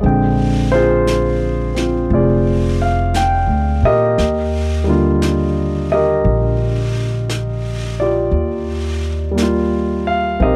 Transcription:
0.01 2.06 A#1 medium
0.01 4.18 D3 soft
0.01 4.16 G#3 soft
0.01 1.73 C4 soft
0.01 brush sweep soft
0.06 3.15 G5 soft
0.72 1.76 F4 medium
0.72 2.12 G#4 soft
0.72 1.71 C5 medium
1.07 brush sweep soft
1.07 snare soft
1.07 hi-hat pedal soft
1.75 4.17 C4 soft
1.75 2.12 F4 soft
1.75 snare soft
2.10 3.44 F1 medium
2.10 4.15 F4 soft
2.10 4.15 G#4 soft
2.10 brush sweep soft
2.14 2.77 D5 soft
2.82 3.16 F5 medium
3.14 3.85 G5 medium
3.14 brush sweep soft
3.14 snare soft
3.14 hi-hat pedal soft
3.47 3.80 D2 soft
3.83 4.15 A#2 medium
3.83 5.88 G4 soft
3.83 5.88 A#4 soft
3.83 5.90 D#5 medium
4.18 6.22 D#2 medium
4.18 brush sweep soft
4.18 snare soft
4.84 8.34 D3 soft
4.84 8.32 G3 soft
4.84 8.33 A#3 soft
4.89 8.00 F4 soft
5.22 brush sweep soft
5.22 snare soft
5.22 hi-hat pedal soft
5.92 7.95 G4 soft
5.92 7.96 A#4 soft
5.92 8.05 D#5 medium
6.25 8.29 A#1 medium
6.25 brush sweep soft
7.30 brush sweep soft
7.30 snare soft
7.30 hi-hat pedal soft
8.00 9.41 F4 soft
8.00 10.04 G4 soft
8.00 9.34 D5 medium
8.31 10.37 D#2 medium
8.31 brush sweep soft
9.31 10.56 G3 soft
9.31 10.56 A#3 soft
9.38 brush sweep soft
9.38 snare soft
9.38 hi-hat pedal soft
9.42 10.56 F4 soft
10.07 10.40 F5 medium
10.40 10.56 A#1 medium
10.40 10.56 C4 soft
10.40 10.56 D#4 soft
10.40 10.56 G4 soft
10.40 10.56 D#5 medium
10.40 brush sweep soft
10.44 10.56 A#4 soft

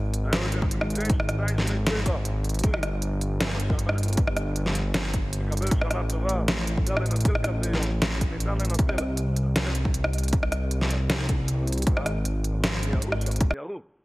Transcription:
0.00 2.62 G#1 medium
0.14 closed hi-hat medium
0.33 snare loud
0.33 closed hi-hat medium
0.52 closed hi-hat medium
0.62 kick medium
0.71 closed hi-hat medium
0.81 cross-stick medium
0.90 closed hi-hat soft
0.95 closed hi-hat medium
1.01 closed hi-hat soft
1.05 closed hi-hat medium
1.10 kick loud
1.10 closed hi-hat medium
1.20 cross-stick medium
1.29 cross-stick medium
1.29 closed hi-hat medium
1.48 closed hi-hat medium
1.58 snare soft
1.67 closed hi-hat medium
1.87 snare loud
1.87 closed hi-hat medium
2.06 kick medium
2.06 closed hi-hat medium
2.25 closed hi-hat medium
2.44 closed hi-hat soft
2.49 closed hi-hat medium
2.54 closed hi-hat soft
2.59 closed hi-hat medium
2.64 5.69 G1 medium
2.64 kick loud
2.64 closed hi-hat medium
2.74 cross-stick medium
2.83 cross-stick medium
2.83 closed hi-hat medium
3.02 closed hi-hat medium
3.21 closed hi-hat medium
3.41 snare loud
3.41 closed hi-hat medium
3.60 closed hi-hat medium
3.70 kick medium
3.79 closed hi-hat medium
3.89 cross-stick medium
3.98 closed hi-hat soft
4.03 closed hi-hat medium
4.08 closed hi-hat soft
4.13 closed hi-hat medium
4.17 kick loud
4.17 closed hi-hat medium
4.27 cross-stick medium
4.37 cross-stick medium
4.37 closed hi-hat medium
4.56 closed hi-hat medium
4.66 snare soft
4.75 closed hi-hat medium
4.94 snare loud
4.94 closed hi-hat medium
5.14 kick medium
5.14 closed hi-hat medium
5.33 closed hi-hat medium
5.52 closed hi-hat soft
5.57 closed hi-hat medium
5.62 closed hi-hat soft
5.67 closed hi-hat medium
5.71 8.77 A1 medium
5.71 kick loud
5.71 closed hi-hat medium
5.81 cross-stick medium
5.91 cross-stick medium
5.91 closed hi-hat medium
6.10 closed hi-hat medium
6.29 closed hi-hat medium
6.48 snare loud
6.48 closed hi-hat medium
6.67 closed hi-hat medium
6.78 kick medium
6.87 closed hi-hat medium
6.97 cross-stick medium
7.06 closed hi-hat soft
7.11 closed hi-hat medium
7.16 closed hi-hat soft
7.21 closed hi-hat medium
7.25 kick loud
7.25 closed hi-hat medium
7.35 cross-stick medium
7.44 cross-stick medium
7.44 closed hi-hat medium
7.63 closed hi-hat medium
7.73 snare soft
7.83 closed hi-hat medium
8.02 snare loud
8.02 closed hi-hat medium
8.21 kick medium
8.21 closed hi-hat medium
8.40 closed hi-hat medium
8.60 closed hi-hat medium
8.65 closed hi-hat medium
8.70 closed hi-hat medium
8.74 closed hi-hat medium
8.79 11.85 C2 medium
8.79 kick loud
8.79 closed hi-hat medium
8.89 cross-stick medium
8.98 cross-stick medium
8.98 closed hi-hat medium
9.17 closed hi-hat medium
9.36 closed hi-hat medium
9.56 snare loud
9.56 closed hi-hat medium
9.75 closed hi-hat medium
9.85 kick medium
9.94 closed hi-hat medium
10.04 cross-stick medium
10.13 closed hi-hat soft
10.18 closed hi-hat medium
10.24 closed hi-hat medium
10.28 closed hi-hat medium
10.33 kick loud
10.33 closed hi-hat medium
10.43 cross-stick medium
10.52 cross-stick medium
10.52 closed hi-hat medium
10.71 closed hi-hat medium
10.81 snare soft
10.90 closed hi-hat medium
11.10 snare loud
11.10 closed hi-hat medium
11.29 kick medium
11.29 closed hi-hat medium
11.48 closed hi-hat medium
11.67 closed hi-hat medium
11.72 closed hi-hat medium
11.78 closed hi-hat medium
11.82 closed hi-hat medium
11.87 13.54 G#1 medium
11.87 kick loud
11.87 closed hi-hat medium
11.97 cross-stick medium
12.06 cross-stick medium
12.06 closed hi-hat medium
12.25 closed hi-hat medium
12.44 closed hi-hat medium
12.64 snare loud
12.64 closed hi-hat medium
12.83 closed hi-hat medium
12.93 kick medium
13.02 closed hi-hat medium
13.12 cross-stick medium
13.21 closed hi-hat soft
13.26 closed hi-hat medium
13.31 closed hi-hat soft
13.36 closed hi-hat medium
13.41 kick loud
13.41 closed hi-hat medium
13.51 cross-stick medium

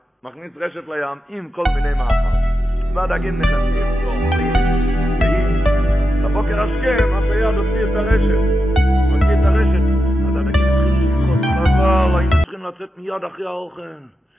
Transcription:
1.65 2.08 E1 loud
1.65 5.17 E3 medium
1.65 5.17 B3 medium
1.65 12.28 D4 medium
1.65 3.41 F#4 medium
1.65 5.17 G4 medium
1.65 2.07 F#5 loud
2.10 2.31 E1 loud
2.10 2.52 E5 medium
2.32 3.39 E1 loud
3.43 4.22 E1 loud
3.43 5.19 E4 medium
3.43 4.28 D5 loud
4.21 4.39 E2 medium
4.32 4.53 G5 medium
4.38 4.54 E1 medium
4.54 5.18 E1 loud
4.54 5.17 F#5 medium
5.21 5.64 G1 loud
5.21 12.28 G3 medium
5.21 12.28 E4 medium
5.21 8.73 A4 medium
5.21 8.73 B4 medium
5.21 5.63 E5 loud
5.65 5.87 G1 loud
5.65 6.07 D5 medium
5.88 6.95 G1 loud
6.98 8.06 G1 loud
6.98 8.28 B4 loud
8.10 8.74 G1 loud
8.76 9.19 C2 loud
8.76 12.29 C3 medium
8.76 12.44 A3 medium
8.76 9.18 F#5 loud
9.21 9.42 C2 loud
9.21 9.63 E5 medium
9.43 10.50 C2 loud
10.54 11.34 C2 loud
10.54 11.39 D5 loud
11.32 11.50 C3 loud
11.43 11.64 G5 medium
11.49 11.65 C2 loud
11.65 12.29 C2 loud
11.65 12.28 F#5 medium
12.31 12.44 D2 loud
12.31 12.44 E5 loud

